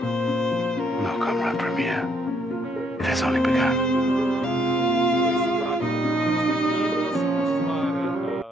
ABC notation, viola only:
X:1
M:4/4
L:1/8
Q:1/4=86
K:Fm
V:1 name="Viola" clef=bass
B,2 D B, D C B, D | A, B, A, G, A, B, A,2 | G, F, G,2 F, E, F, G, |]